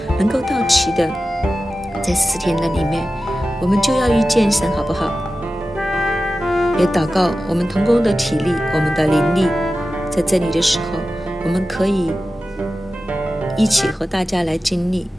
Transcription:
Already playing: D3 A3 G4
0.08 F3 A5, calabash thump, calabash click
0.28 B4
0.43 B4 G5
0.61 F3, calabash click
0.76 calabash thump
1.09 C4 G5
1.14 F5
1.43 G2 A5, calabash thump
1.61 calabash click
1.66 A5
1.70 G5
1.88 F5
1.95 G2, calabash click
2.09 G5, calabash thump
2.29 C5, calabash click
2.34 A5
2.43 D3
2.54 B5
2.76 C3 G5, calabash thump, calabash click
2.95 F4, calabash click
2.99 A5
3.22 B5
3.27 C3, calabash click
3.42 G4 A5, calabash thump
3.64 B5
3.77 G3
3.87 C6
4.07 D3 A5, calabash thump
4.26 calabash click
4.43 E4
4.53 B5
4.58 D3, calabash thump
4.74 C6, calabash thump
4.93 G4 D6, calabash thump
5.08 A3, calabash click
5.26 calabash click
5.42 F3
5.61 D5
5.74 G4 D5
5.93 F3
6.08 A4
6.40 C4 F4
6.74 G2 D4
7.08 E4 B4
7.13 D4
7.27 G2
7.61 C5
7.75 D3 F5
7.94 E5
8.08 C3
8.27 A4
8.34 A4
8.41 G4 A4
8.60 C3
8.75 E4
9.08 G3 F4
9.41 D3 E4
9.74 D4 F4
9.93 D3
10.26 G4
10.41 A3 C5
10.60 B4
10.74 F3
10.93 D5
11.08 D5
11.26 F3
11.41 A4
11.75 C4
12.08 G2
12.41 B4
12.59 G2
12.93 C5
13.08 D3 F5
13.26 E5
13.41 C3
13.68 G5
13.75 G4 F5
13.84 G5

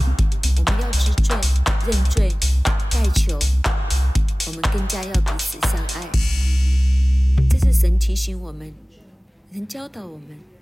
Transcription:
Already playing: C2
0.07 C4
0.19 kick, closed hi-hat
0.32 closed hi-hat
0.43 C2, open hi-hat
0.57 closed hi-hat
0.68 kick, clap, closed hi-hat
0.81 closed hi-hat
0.93 C2, open hi-hat
1.06 closed hi-hat
1.18 kick, closed hi-hat
1.31 clap, closed hi-hat
1.43 C2, open hi-hat
1.56 closed hi-hat
1.67 kick, clap, closed hi-hat
1.81 closed hi-hat
1.92 C2, open hi-hat
2.05 closed hi-hat
2.17 kick, closed hi-hat
2.30 closed hi-hat
2.42 C2, open hi-hat
2.66 kick, clap, closed hi-hat
2.80 closed hi-hat
2.91 C2, open hi-hat
3.04 closed hi-hat
3.16 kick, closed hi-hat
3.29 closed hi-hat
3.41 C2, open hi-hat
3.65 kick, clap, closed hi-hat
3.90 C2, open hi-hat
4.15 kick, closed hi-hat
4.28 closed hi-hat
4.40 open hi-hat
4.53 closed hi-hat
4.65 kick, clap, closed hi-hat
4.78 closed hi-hat
4.90 open hi-hat
5.03 closed hi-hat
5.14 kick, closed hi-hat
5.27 clap, closed hi-hat
5.39 open hi-hat
5.52 closed hi-hat
5.64 kick, clap, closed hi-hat
5.77 closed hi-hat
5.89 open hi-hat
6.02 closed hi-hat
6.14 C2, kick, crash
7.38 mid tom
7.51 floor tom
7.62 kick

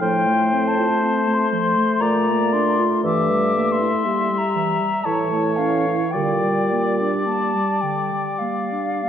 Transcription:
0.00 A2 F3 A3 C5 G5
0.27 A3
0.53 C4
0.68 A5
0.78 F4
1.03 C4
1.28 A3
1.34 C6
1.53 F3
1.77 A3
2.00 A#2 A3 D5 A#5
2.29 A#3
2.53 D4 C6
2.79 F4
3.04 G2 E3 E5 D6
3.31 G3
3.56 A#3
3.72 C6
3.81 E4
4.05 G3 A#3
4.30 G3
4.38 A#5
4.56 E3
4.81 G3
5.04 A2 E3 C#5 A5
5.32 A3
5.57 C#4 F5
5.87 E4
6.11 A#2 G3 D5 G5
6.15 D3
6.43 G3
6.72 A#3
7.01 D4
7.25 A#3 A5
7.56 G3
7.81 D3 G5
8.13 G3
8.39 A#3 F5
8.72 D4
9.03 A#3

